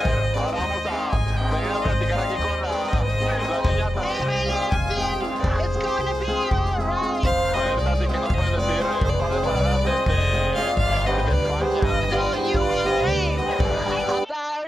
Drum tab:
SD |--ooo----o-ooo|-oooo-oo-ooooo|-o-oo-oo-ooooo|---ooooo-oo-oo|
BD |o-------o-----|o-------o-----|o-------o-----|o-------o-----|

SD |--ooooo--oo-oo|--oooooo-oo-oo|--oooo-o--o-oo|-oo-oooo--ooo-|
BD |o-------o-----|o-------o-----|o-------o-----|o-------o-----|